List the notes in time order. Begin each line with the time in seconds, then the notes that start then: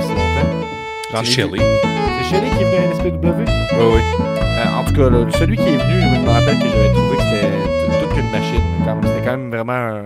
Already playing: E3 A3 C#4 E4 A4
0.04 B4
0.08 A4 B4
0.16 E2 A4
0.38 E3 A3 C#5 D5
0.42 C#4 E4 A4
0.52 B4
0.63 A4
1.58 A1 C#5
1.83 E3 A3 C#4 E4 A4
1.97 G#4
2.05 E2 F#4
2.30 E3 A3 C#4 E4 G#4 A4
2.43 A4
2.52 A1 C#5
2.76 E3 A3 C#4 E4 A4
2.99 E2
3.24 E3 A3 C#4 E4 A4
3.47 A1 E5
3.69 E3 A3 C#4 E4 A4 C#5
3.80 B4
3.90 E2 A4
4.12 B4
4.18 E3 A3 C#4 E4 A4
4.25 C#5
4.37 E5
4.41 A1
4.63 E3 A3 C#4 E4 A4
4.87 F#1
5.10 E3 A3 C#4 E4 A4
5.33 E1 D5
5.57 E3 G#3 B3 E4 G#4 C#5
5.68 D5
5.79 B1 E5
6.01 E3 G#3 B3 E4 G#4 F#5
6.15 E5
6.24 E1 D5
6.48 E3 G#3 B3 E4 G#4 E5
6.61 D5
6.72 B1 C#5
6.94 E3 G#3 B3 E4 G#4 B4
7.18 A1 E5
7.41 E3 A3 C#4 E4 A4 C#5
7.50 C#5
7.54 B4
7.64 E2 C#5
7.87 E3 A3 C#4 E4 A4 C#5
7.92 D5
7.97 C#5
8.04 B4
8.10 A1
8.15 A4
8.34 E3 A3 C#4 E4 A4
8.57 E2
8.78 E3 A3 C#4 E4 A4
9.02 A1 A3 C#4 E4 A4 C#5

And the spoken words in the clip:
si longtemps? C'est Shelley. C'est Shelley qui est venu à NSPW Oui, oui. Euh, en tout cas, là, celui qui est venu, moi, je me rappelle que j'avais trouvé que c'était toute qu'une machine. là, Quand même, c'était quand même vraiment un.